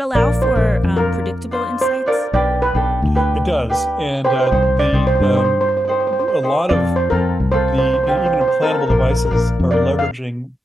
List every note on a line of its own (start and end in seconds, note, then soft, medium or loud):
0.14 0.54 A#1 medium
0.14 0.39 D4 medium
0.14 0.40 F4 medium
0.14 0.40 A#4 medium
0.14 0.43 D5 medium
0.42 0.98 C5 medium
0.56 0.82 A#1 medium
0.56 0.80 D4 medium
0.56 0.81 F4 medium
0.56 0.81 A#4 medium
0.83 1.89 F2 medium
0.96 1.30 D4 medium
0.96 1.30 F4 medium
0.96 1.48 A#4 medium
0.96 1.30 A#4 medium
1.51 1.84 D4 medium
1.51 1.85 F4 medium
1.51 1.85 C5 medium
1.81 2.08 C5 medium
2.06 2.23 D4 medium
2.06 2.23 F4 medium
2.06 2.24 A#4 medium
2.06 2.33 D5 medium
2.33 2.72 B1 medium
2.33 2.58 D4 medium
2.33 2.59 G4 medium
2.33 2.59 B4 medium
2.33 2.59 D5 medium
2.62 3.15 B4 medium
2.74 3.01 B1 medium
2.74 2.99 D4 medium
2.74 3.00 G4 medium
2.74 3.00 A4 medium
3.02 4.08 D2 medium
3.15 3.48 D4 medium
3.15 3.48 G4 medium
3.15 3.49 B4 medium
3.15 3.94 B4 medium
3.69 4.03 D4 medium
3.69 4.03 G4 medium
3.69 4.04 B4 medium
4.24 4.41 D4 medium
4.24 4.42 G4 medium
4.24 4.42 B4 medium
4.24 4.31 C5 medium
4.32 4.38 C5 medium
4.40 4.46 C5 medium
4.47 4.53 C5 medium
4.51 4.91 C2 medium
4.51 4.77 D#4 medium
4.51 4.77 G4 medium
4.51 4.77 C5 medium
4.51 4.61 C5 medium
4.63 4.70 C5 medium
4.79 5.08 D5 medium
4.93 5.19 C2 medium
4.93 5.18 D#4 medium
4.93 5.18 G4 medium
4.93 5.19 C5 medium
5.07 5.14 C5 medium
5.15 5.22 C5 medium
5.20 6.26 G2 medium
5.20 5.30 C5 medium
5.31 5.67 D#4 medium
5.31 5.67 G4 medium
5.31 5.36 C5 medium
5.31 5.67 C5 medium
5.37 5.43 C5 medium
5.44 5.52 C5 medium
5.61 5.68 C5 medium
5.69 5.76 C5 soft
5.77 5.84 C5 soft
5.85 6.21 D#4 medium
5.85 6.22 G4 medium
5.85 5.90 C5 soft
5.89 6.22 C5 medium
5.89 5.99 C5 soft
6.00 6.06 C5 soft
6.07 6.12 C5 soft
6.13 6.18 C5 soft
6.20 6.27 C5 medium
6.28 6.36 C5 medium
6.43 6.60 D#4 medium
6.43 6.60 G4 medium
6.43 6.61 C5 medium
6.69 7.10 F2 medium
6.69 6.95 C4 medium
6.69 6.96 F4 medium
6.69 6.96 A4 medium
6.69 6.98 D5 medium
6.96 7.03 C5 medium
7.10 7.38 F2 medium
7.10 7.37 C4 medium
7.10 7.37 F4 medium
7.10 7.37 A4 medium
7.10 7.53 A#4 medium
7.40 8.45 C2 medium
7.52 7.86 C4 medium
7.52 7.86 F4 medium
7.52 7.87 A4 medium
7.52 7.64 C5 medium
7.78 7.86 C5 medium
7.87 7.92 C5 soft
7.94 8.02 C5 medium
8.04 8.40 C4 medium
8.04 8.10 C5 soft
8.08 8.41 F4 medium
8.08 8.41 G4 medium
8.08 8.16 C5 soft
8.18 8.25 C5 soft
8.26 8.33 C5 medium
8.34 8.40 C5 soft
8.41 8.47 C5 medium
8.48 8.55 C5 medium
8.62 8.79 C4 medium
8.62 8.79 F4 medium
8.62 8.80 A4 medium
8.62 8.70 A#4 medium
8.71 8.77 A#4 soft
8.78 8.85 A#4 soft
8.86 9.29 A#1 medium
8.86 9.14 D4 medium
8.86 9.15 F4 medium
8.86 8.92 A#4 soft
8.91 9.15 A#4 medium
8.91 9.00 A#4 soft
9.02 9.08 A#4 soft
9.09 9.15 A#4 soft
9.16 9.23 A#4 soft
9.25 9.31 A#4 soft
9.31 9.57 A#1 medium
9.31 9.56 D4 medium
9.31 9.56 F4 medium
9.31 9.38 A#4 soft
9.31 9.57 A#4 medium
9.60 10.11 F2 medium
9.71 10.05 D4 medium
9.71 10.05 F4 medium
9.71 10.06 A#4 medium
9.71 10.00 D5 medium
9.99 10.11 F5 medium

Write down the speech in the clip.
allow for um, predictable insights? It does, and uh, the um, a lot of the even implantable devices are leveraging